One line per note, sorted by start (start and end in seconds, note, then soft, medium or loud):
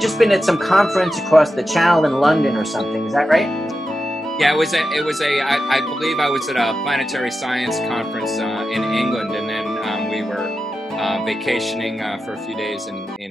0.03 0.41 A2 medium
0.03 0.40 D3 medium
0.03 0.41 A3 medium
0.03 0.41 D4 medium
0.03 0.42 E4 medium
0.03 0.09 E6 medium
0.08 0.43 C#6 loud
0.41 0.59 D3 medium
0.41 0.58 A3 medium
0.41 0.58 D4 medium
0.41 0.57 E4 medium
0.41 0.60 D6 medium
0.58 0.97 A2 soft
0.58 0.97 D3 medium
0.58 0.97 A3 medium
0.58 0.95 D4 medium
0.58 0.94 E4 medium
0.58 1.15 E6 loud
0.95 1.13 A3 soft
0.95 1.14 D4 soft
0.95 1.13 E4 medium
1.13 1.49 G3 medium
1.13 1.51 A3 medium
1.13 1.51 B3 medium
1.13 1.51 D4 medium
1.13 1.44 A5 loud
1.50 1.68 G3 soft
1.50 1.68 A3 medium
1.50 1.68 B3 medium
1.50 1.67 D4 medium
1.68 2.06 G3 soft
1.68 2.07 A3 medium
1.68 2.05 B3 medium
1.68 2.04 D4 medium
1.68 2.05 B5 medium
2.04 2.23 A3 soft
2.04 2.23 B3 soft
2.04 2.23 D4 medium
2.04 2.22 D6 medium
2.22 2.60 A2 medium
2.22 2.58 E3 medium
2.22 2.58 A3 medium
2.22 2.59 C#4 medium
2.22 2.61 E4 medium
2.22 3.10 C#6 medium
2.59 2.77 E3 medium
2.59 2.76 A3 medium
2.59 2.76 C#4 medium
2.59 2.75 E4 medium
2.76 3.14 A2 medium
2.76 3.31 E3 medium
2.76 3.14 A3 medium
2.76 3.13 C#4 medium
2.76 3.13 E4 medium
3.13 3.32 A3 soft
3.13 3.31 C#4 medium
3.13 3.31 E4 medium
3.31 3.68 A2 medium
3.31 3.67 E3 medium
3.31 3.68 B3 medium
3.31 3.68 C#4 medium
3.31 3.69 E4 medium
3.31 3.37 B5 medium
3.36 3.66 A5 medium
3.68 3.86 E3 soft
3.68 3.86 B3 medium
3.68 3.85 C#4 medium
3.68 3.85 E4 medium
3.68 3.88 C#6 medium
3.86 4.23 A2 medium
3.86 4.23 E3 medium
3.86 4.24 B3 medium
3.86 4.22 C#4 medium
3.86 4.21 E4 medium
3.86 4.25 A5 loud
3.86 3.91 B5 medium
4.22 4.40 B3 soft
4.22 4.40 C#4 soft
4.22 4.40 E4 medium
4.22 4.42 B5 medium
4.40 4.76 E3 medium
4.40 4.77 G3 medium
4.40 4.79 B3 medium
4.40 4.77 G4 medium
4.40 4.46 E6 loud
4.45 4.79 C#6 loud
4.77 4.95 E3 medium
4.77 4.95 G3 medium
4.77 4.94 B3 medium
4.77 4.93 G4 medium
4.77 4.95 D6 loud
4.95 5.32 E3 soft
4.95 5.32 G3 soft
4.95 5.33 B3 medium
4.95 5.31 G4 medium
4.95 5.02 F#6 medium
5.01 5.46 E6 medium
5.32 5.50 G3 medium
5.32 5.49 B3 soft
5.32 5.49 G4 medium
5.50 5.86 B3 medium
5.50 5.86 D4 medium
5.50 5.87 F#4 medium
5.50 5.87 B4 medium
5.50 5.88 D6 loud
5.86 6.04 B3 medium
5.86 6.04 D4 medium
5.86 6.03 F#4 medium
5.86 6.02 B4 medium
5.86 5.98 B5 medium
5.96 6.04 E6 medium
6.03 6.41 B3 medium
6.03 6.40 D4 soft
6.03 6.40 F#4 medium
6.03 6.40 B4 medium
6.03 6.42 D6 loud
6.40 6.57 D4 soft
6.40 6.58 F#4 medium
6.40 6.58 B4 medium
6.40 6.57 C#6 medium
6.57 6.93 G3 medium
6.57 6.94 B3 medium
6.57 6.94 D4 medium
6.57 6.95 G4 medium
6.57 6.96 B5 loud
6.94 7.11 G3 soft
6.94 7.11 B3 medium
6.94 7.10 D4 medium
6.94 7.10 G4 medium
6.94 7.14 A5 medium
7.11 7.49 G3 soft
7.11 7.48 B3 medium
7.11 7.48 D4 medium
7.11 7.47 G4 medium
7.11 7.67 G5 loud
7.48 7.66 B3 soft
7.48 7.66 D4 medium
7.48 7.66 G4 soft
7.65 8.02 A2 medium
7.65 8.00 E3 medium
7.65 8.02 A3 medium
7.65 8.02 C#4 medium
7.65 8.03 E4 medium
7.65 8.01 A5 medium
7.65 7.70 B5 medium
8.01 8.19 E3 soft
8.01 8.20 A3 medium
8.01 8.19 C#4 medium
8.01 8.19 E4 medium
8.01 8.20 C#6 medium
8.19 8.57 A2 soft
8.19 8.57 E3 soft
8.19 8.58 A3 medium
8.19 8.57 C#4 medium
8.19 8.56 E4 medium
8.19 8.24 B5 medium
8.23 8.58 A5 medium
8.56 8.74 A3 soft
8.56 8.75 C#4 medium
8.56 8.74 E4 medium
8.56 8.74 C#6 medium
8.74 9.10 A2 medium
8.74 9.10 D3 medium
8.74 9.12 A3 medium
8.74 9.11 D4 medium
8.74 9.11 E4 medium
8.74 9.12 D6 loud
8.74 8.79 E6 loud
9.10 9.28 D3 soft
9.10 9.28 A3 medium
9.10 9.27 D4 soft
9.10 9.27 E4 medium
9.10 9.27 E6 medium
9.28 9.66 A2 soft
9.28 9.66 D3 soft
9.28 9.67 A3 medium
9.28 9.65 D4 medium
9.28 9.64 E4 medium
9.28 9.66 C#6 medium
9.65 9.82 A3 soft
9.65 9.83 D4 medium
9.65 9.82 E4 medium
9.65 9.84 D6 medium
9.82 10.17 G3 medium
9.82 10.19 A3 medium
9.82 10.19 B3 medium
9.82 10.20 D4 medium
9.82 9.88 B5 medium
9.87 10.16 A5 medium
10.19 10.36 G3 medium
10.19 10.37 A3 soft
10.19 10.36 B3 medium
10.19 10.36 D4 medium
10.37 10.74 G3 medium
10.37 10.74 A3 medium
10.37 10.72 B3 medium
10.37 10.71 D4 medium
10.37 10.58 A5 loud
10.57 10.73 B5 medium
10.72 10.89 A3 soft
10.72 10.90 B3 soft
10.72 10.90 D4 medium
10.72 10.92 G5 medium
10.89 11.26 A2 medium
10.89 11.25 E3 medium
10.89 11.26 A3 medium
10.89 11.26 C#4 medium
10.89 11.27 E4 medium
10.89 10.95 B5 medium
10.94 11.19 A5 medium
11.17 11.22 B5 medium
11.22 11.28 B5 medium
11.26 11.44 E3 medium
11.26 11.44 A3 medium
11.26 11.44 C#4 medium
11.26 11.43 E4 medium
11.26 11.48 A5 medium
11.44 11.82 A2 medium
11.44 11.82 E3 soft
11.44 11.81 A3 medium
11.44 11.80 C#4 medium
11.44 11.79 E4 medium
11.44 11.52 G5 medium
11.50 11.56 B5 medium
11.55 11.81 A5 medium
11.80 11.98 A3 soft
11.80 11.97 C#4 medium
11.80 11.97 E4 medium
11.97 12.34 A2 medium
11.97 12.33 E3 medium
11.97 12.34 B3 medium
11.97 12.35 C#4 medium
11.97 12.35 E4 medium
11.97 12.17 E5 medium
12.20 12.37 G5 medium
12.34 12.52 E3 medium
12.34 12.52 B3 medium
12.34 12.52 C#4 soft
12.34 12.52 E4 soft
12.34 12.54 A5 medium
12.53 12.90 A2 soft
12.53 12.90 E3 soft
12.53 12.90 B3 soft
12.53 12.89 C#4 soft
12.53 12.88 E4 medium
12.53 12.72 B5 medium
12.73 12.89 C#6 medium
12.89 13.06 B3 soft
12.89 13.07 C#4 soft
12.89 13.07 E4 soft
12.89 13.06 C#6 medium
13.07 13.16 G3 medium
13.07 13.16 B3 medium
13.07 13.16 D4 medium
13.07 13.16 G4 medium
13.07 13.13 C#6 medium
13.12 13.16 B5 medium